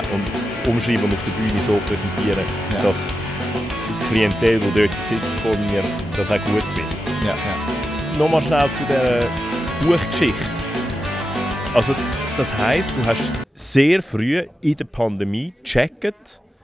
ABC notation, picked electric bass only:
X:1
M:4/4
L:1/8
Q:1/4=196
K:A
V:1 name="Picked electric bass" clef=bass
A,,, A,,, A,,,2 A,,, A,,, A,, F,,, | F,,, F,,, F,,, F,,, F,,, F,,, F,,, F,,, | F,,, F,,, F,,,2 F,,, F,,, F,, F,,, | A,,, A,,, A,,,2 E,, A,,, A,,, E,, |
A,,, A,,, F,,, A,,, A,,, A,, A,,, F,, | =G,,, G,,, G,,,2 D,, G,,, G,,, D,, | D,, D,, B,,, D,, D,, D, D,, B,,, | A,,, A,,, A,,,2 E,, A,,, A,,, E,, |
A,,, A,,, F,,, A,,, A,,, A,, A,,, F,,, | =G,,, G,,, G,,,2 D,, G,,, C,, D,, | D,, D,, B,,, D,, D,, D, D,, B,, |]